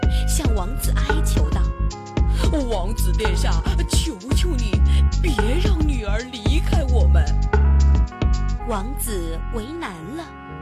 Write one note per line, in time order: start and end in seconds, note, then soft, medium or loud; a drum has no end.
0.03 0.38 G#1 medium
0.03 kick loud
0.03 shaker soft
0.30 shaker medium
0.45 0.78 D#1 loud
0.45 kick loud
0.45 shaker soft
0.57 shaker soft
0.83 1.03 G#1 medium
0.83 shaker medium
0.98 shaker soft
1.09 1.44 G#1 medium
1.09 cross-stick medium
1.09 shaker soft
1.37 kick loud
1.37 shaker medium
1.52 1.70 G#1 medium
1.52 kick medium
1.52 shaker soft
1.64 shaker soft
1.79 1.87 G#1 loud
1.91 shaker medium
2.06 shaker soft
2.17 2.52 G#1 loud
2.17 kick loud
2.17 shaker soft
2.44 kick medium
2.44 shaker medium
2.59 2.92 D#1 loud
2.59 shaker soft
2.71 shaker soft
2.98 3.17 G#1 medium
2.98 shaker medium
3.14 shaker soft
3.24 3.59 G#1 medium
3.24 cross-stick medium
3.24 shaker soft
3.52 shaker medium
3.66 3.84 G#1 loud
3.66 kick medium
3.66 shaker soft
3.78 shaker soft
3.93 4.01 G#1 loud
3.93 kick loud
4.05 shaker medium
4.20 shaker soft
4.31 4.66 G1 loud
4.31 kick loud
4.31 shaker soft
4.58 shaker medium
4.73 5.06 C#2 loud
4.73 kick medium
4.73 shaker soft
4.85 shaker soft
5.11 5.31 G1 medium
5.11 shaker medium
5.27 shaker soft
5.38 5.73 G1 medium
5.38 cross-stick medium
5.38 shaker soft
5.65 kick loud
5.65 shaker medium
5.80 5.98 G1 loud
5.80 kick medium
5.80 shaker soft
5.93 shaker soft
6.07 6.15 G1 loud
6.19 shaker medium
6.35 shaker soft
6.46 6.80 G1 loud
6.46 kick loud
6.46 shaker soft
6.73 kick loud
6.73 shaker medium
6.88 7.20 C#2 loud
6.88 shaker soft
7.00 shaker soft
7.26 7.46 G1 medium
7.26 shaker medium
7.42 shaker soft
7.53 7.97 C#2 medium
7.53 cross-stick medium
7.53 shaker soft
7.80 shaker medium
7.95 8.03 G1 medium
7.95 kick medium
7.95 shaker soft
8.07 shaker soft
8.22 8.54 G1 loud
8.22 kick loud
8.34 shaker medium
8.49 shaker soft
8.60 9.61 F1 medium